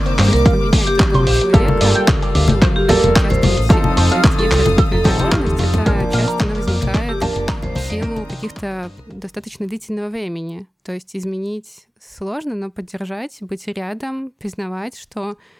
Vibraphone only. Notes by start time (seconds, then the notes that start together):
0.33 A#4
0.87 G4
2.76 G4
2.88 A#4
3.29 C5
3.42 C5
4.38 A4
4.51 A4
4.92 A4
5.20 G4
5.32 G4
7.09 G4
7.22 A#4
7.63 C5
7.76 C5
7.90 D5
8.03 D5
8.98 A#4
9.52 G4